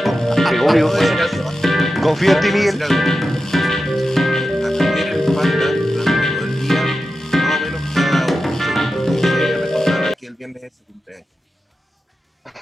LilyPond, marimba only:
\new Staff \with { instrumentName = "Marimba" } { \time 4/4 \key c \dorian \tempo 4 = 190 <d'' f''>8 <bes' d''>8 <bes' d''>8 <bes' d''>8 <bes' d''>4. r8 | r1 | r1 | <g' c''>4 <g' c''>4 <g' d''>4 <c'' ees''>4 |
<g' bes'>4 <d' a'>8 <ees' g'>2 r8 | r1 | r1 | <g' c''>8 <g' bes'>8 <g' c''>8 <bes' d''>4 <c'' ees''>8 <c'' ees''>8 <a' c''>8 | }